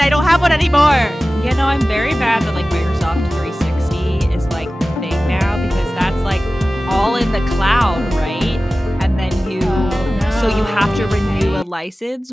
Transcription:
Already playing: analog synth pad C3 D#3 G3 G4 D5
0.01 analog synth bass C2, synth arpeggio sound C4, snare, closed hi-hat
0.16 synth arpeggio sound D4, mid tom
0.31 analog synth bass C2, tenor saxophone D#4, synth arpeggio sound D#4, open hi-hat
0.46 synth arpeggio sound G4, mid tom
0.61 analog synth bass D2, analog synth pad A2 D3 F3 F4, synth arpeggio sound A3, tenor saxophone F4, kick, closed hi-hat
0.76 synth arpeggio sound D4
0.91 analog synth bass D2, synth arpeggio sound F4, tenor saxophone A#4, open hi-hat
1.06 synth arpeggio sound A4
1.21 analog synth bass D2, synth arpeggio sound A3, tenor saxophone A4, snare, closed hi-hat
1.36 synth arpeggio sound D4
1.51 analog synth bass D2, synth arpeggio sound F4, tenor saxophone G4, kick, open hi-hat
1.66 synth arpeggio sound A4
1.81 analog synth bass A1, synth arpeggio sound A3, kick, closed hi-hat
1.96 synth arpeggio sound D4
2.11 analog synth bass D2, synth arpeggio sound F4, kick, open hi-hat, mid tom
2.26 synth arpeggio sound A4, mid tom
2.41 analog synth bass D2, synth arpeggio sound A3, snare, closed hi-hat
2.56 synth arpeggio sound D4
2.71 analog synth bass D2, synth arpeggio sound F4, open hi-hat
2.86 synth arpeggio sound A4
3.01 analog synth bass D2, synth arpeggio sound A3, analog synth pad C4, tenor saxophone F4, kick, closed hi-hat
3.16 synth arpeggio sound D4, mid tom
3.31 analog synth bass D2, synth arpeggio sound F4, tenor saxophone G4, open hi-hat
3.46 synth arpeggio sound A4
3.61 analog synth bass D2, synth arpeggio sound A3, tenor saxophone A4, snare, closed hi-hat
3.76 synth arpeggio sound D4
3.91 analog synth bass D2, synth arpeggio sound F4, kick, open hi-hat
4.06 synth arpeggio sound A4
4.21 analog synth bass A1, synth arpeggio sound A3, kick, closed hi-hat
4.36 synth arpeggio sound D4
4.51 analog synth bass D2, synth arpeggio sound F4, kick, open hi-hat
4.66 synth arpeggio sound A4
4.81 analog synth bass D2, synth arpeggio sound A3, snare, closed hi-hat
4.96 synth arpeggio sound D4, mid tom
5.11 analog synth bass D2, tenor saxophone D4, synth arpeggio sound F4, open hi-hat
5.26 synth arpeggio sound A4, mid tom
5.41 analog synth bass F1, analog synth pad A2 C3, synth arpeggio sound A3, tenor saxophone F4, kick, closed hi-hat
5.56 synth arpeggio sound C4
5.71 analog synth bass F1, synth arpeggio sound F4, tenor saxophone A#4, open hi-hat
5.86 synth arpeggio sound A4
6.01 analog synth bass F1, synth arpeggio sound A3, tenor saxophone A4, snare, closed hi-hat
6.16 synth arpeggio sound C4
6.31 analog synth bass F1, synth arpeggio sound F4, tenor saxophone G4, kick, open hi-hat
6.46 synth arpeggio sound A4
6.61 analog synth bass C2, synth arpeggio sound A3, kick, closed hi-hat
6.76 synth arpeggio sound C4
6.91 analog synth bass F1, synth arpeggio sound F4, kick, open hi-hat, mid tom
7.06 synth arpeggio sound A4, mid tom
7.21 analog synth bass F1, synth arpeggio sound A3, snare, closed hi-hat
7.36 synth arpeggio sound C4
7.51 analog synth bass F1, synth arpeggio sound F4, open hi-hat
7.66 synth arpeggio sound A4
7.81 analog synth bass F1, synth arpeggio sound A3, analog synth pad D#4, tenor saxophone F4, kick, closed hi-hat
7.96 synth arpeggio sound C4, mid tom
8.11 analog synth bass F1, tenor saxophone D#4, synth arpeggio sound F4, open hi-hat
8.26 synth arpeggio sound A4
8.41 analog synth bass F1, synth arpeggio sound A3, tenor saxophone F4, snare, closed hi-hat
8.56 synth arpeggio sound C4
8.71 analog synth bass F1, synth arpeggio sound F4, kick, open hi-hat
8.86 synth arpeggio sound A4
9.01 analog synth bass C2, synth arpeggio sound A3, kick, closed hi-hat
9.16 synth arpeggio sound C4
9.31 analog synth bass F1, synth arpeggio sound F4, kick, open hi-hat
9.46 synth arpeggio sound A4
9.61 analog synth bass F1, synth arpeggio sound A3, snare, closed hi-hat
9.76 synth arpeggio sound C4, mid tom
9.91 analog synth bass F1, tenor saxophone C4, synth arpeggio sound F4, open hi-hat
10.06 synth arpeggio sound A4, mid tom
10.21 analog synth bass G1, analog synth pad A#2 D3 G3 D4 G4, synth arpeggio sound A#3, tenor saxophone D4, kick, closed hi-hat
10.36 synth arpeggio sound D4
10.51 analog synth bass G1, synth arpeggio sound G4, tenor saxophone A4, open hi-hat
10.66 synth arpeggio sound A#4
10.81 analog synth bass G1, synth arpeggio sound A#3, tenor saxophone G4, snare, closed hi-hat
10.96 synth arpeggio sound D4
11.11 analog synth bass G1, synth arpeggio sound G4, kick, open hi-hat
11.26 synth arpeggio sound A#4
11.41 analog synth bass D2, synth arpeggio sound A#3, tenor saxophone A#4, kick, closed hi-hat
11.56 synth arpeggio sound D4

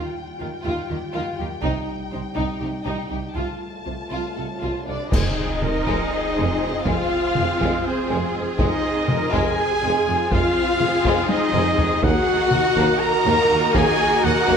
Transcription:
Already playing: french horn section G3 F4, viola section F4, violin section F4 G5
0.40 double bass section D#2, cello section D#3, viola section F4, violin section A#4
0.64 double bass section D#2, cello section D#3, viola section F4, violin section F4
0.88 double bass section D#2, cello section D#3, viola section F4, violin section G4
1.13 double bass section D#2, cello section D#3, viola section F4, violin section F4
1.37 double bass section D#2, cello section D#3, viola section F4, violin section G4
1.63 double bass section C2, cello section C3, violin section D#4, viola section D#4, french horn section D#4, taiko
2.12 double bass section C2, cello section C3, viola section D#4, violin section C5
2.36 double bass section C2, cello section C3, viola section D#4, violin section D#4
2.60 double bass section C2, cello section C3, viola section D#4, violin section G4
2.85 double bass section C2, cello section C3, viola section D#4, violin section D#4
3.09 double bass section C2, cello section C3, viola section D#4, violin section G4
3.35 double bass section C2, cello section C3, french horn section A3 F4, viola section F4, violin section F4 A5
3.85 double bass section C2, cello section C3, viola section F4, violin section C5
4.10 double bass section C2, cello section C3, violin section F4, viola section F4
4.36 double bass section C2, cello section C3, viola section F4, violin section A4
4.61 double bass section C2, cello section C3, viola section F4, violin section F4
4.86 double bass section C2, cello section C3, viola section D4 F4, french horn section D4, violin section A4 D5, trumpet D5
5.10 tuba F1, double bass section F2, violin section G#3 C4 D#5, string section C4 F4 G#4 C5, viola section D#4, french horn section D#4, cello section G#4, trumpet D#5, concert bass drum, taiko, crash
5.62 tuba F1, double bass section F2, violin section G#3, cello section A#4, taiko mid
5.87 tuba F1, double bass section F2, violin section G#3, taiko
6.12 cello section G#4
6.36 tuba F1, double bass section F2, violin section G#3
6.62 tuba F1, double bass section F2, violin section G#3
6.85 tuba F1, double bass section F2, violin section G#3 F5, viola section F4, french horn section F4, cello section F4, trumpet F5, taiko
7.35 tuba F1, double bass section F2, violin section G#3, taiko mid
7.60 tuba F1, double bass section F2, violin section G#3, taiko
7.84 viola section C4, french horn section C4, cello section G#4, trumpet C5, violin section C5
8.09 tuba F1, double bass section F2, violin section G#3
8.33 tuba F1, double bass section F2, violin section G#3
8.57 tuba F1, double bass section F2, violin section G#3 D#5, viola section D#4, french horn section D#4, trumpet D#5, taiko
9.08 tuba F1, double bass section F2, violin section G#3, cello section A#4, taiko mid
9.32 tuba F1, double bass section F2, violin section G#3 G#5, viola section G#4, french horn section G#4, trumpet G#5, taiko
9.58 cello section G#4
9.82 tuba F1, double bass section F2, violin section G#3
10.07 tuba F1, double bass section F2, violin section G#3, cello section F4
10.30 tuba F1, double bass section F2, violin section G#3 C4 F5, string section C4 F4 G#4 C5, viola section F4, french horn section F4, trumpet F5, taiko
10.80 tuba F1, double bass section F2, violin section G#3, cello section G#4, taiko mid
11.05 tuba F1, double bass section F2, violin section G#3, taiko
11.28 viola section D#4, french horn section D#4, trumpet D#5, violin section D#5, taiko high
11.53 tuba F1, double bass section F2, violin section G#3, taiko mid
11.78 tuba F1, double bass section F2, violin section G#3, taiko low
12.02 tuba D#2, double bass section D#2, string section A#3 D#4 A#4 D#5, violin section A#3 D#4 F#5, viola section F#4, french horn section F#4, trumpet F#5, taiko
12.51 tuba D#2, double bass section D#2, violin section A#3, cello section F#4, taiko mid
12.76 tuba D#2, double bass section D#2, violin section A#3, taiko
13.01 cello section F#4, viola section A#4, french horn section A#4, trumpet A#5, violin section A#5
13.25 double bass section D#2, tuba D#2, violin section A#3
13.50 tuba D#2, double bass section D#2, violin section A#3
13.74 tuba D#2, double bass section D#2, violin section A#3 G#5, viola section G#4, french horn section G#4, trumpet G#5, taiko
14.23 tuba D#2, double bass section D#2, violin section A#3 F#5, french horn section F#4, viola section F#4, cello section A#4, trumpet F#5, taiko mid
14.48 tuba D#2, double bass section D#2, violin section A#3, taiko

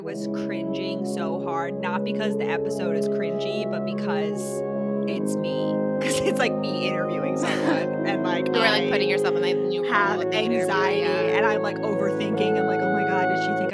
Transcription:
0.07 tuba C#2, euphonium G#3 C#4, french horn section E4
0.96 french horn section F#4
1.39 french horn section G#4
1.81 french horn section B4
2.24 french horn section A4
2.68 french horn section G#4, cornet E5
3.50 french horn section F#4
3.91 french horn section G#4, cornet C#5
4.33 french horn section F#4
4.74 french horn section E4
5.15 tuba G#1, euphonium C4, french horn section D#4, cornet C5
5.95 french horn section C#4
6.37 euphonium F#3, french horn section D#4, cornet D#5
6.77 french horn section C4
7.18 french horn section C#4
7.57 french horn section D#4, cornet C5
7.96 french horn section E4
8.34 french horn section F#4
8.73 french horn section G#4
9.91 tuba A1, euphonium F#3 C#4, french horn section F#4, cornet C#5
10.72 french horn section G#4
11.09 euphonium F#3 C#4, french horn section A4
11.52 french horn section C#5
11.93 french horn section B4
12.33 euphonium F#3 C#4, french horn section A4, cornet F#5
12.78 french horn section G#4
13.21 french horn section F#4
13.66 french horn section B4, cornet F#5

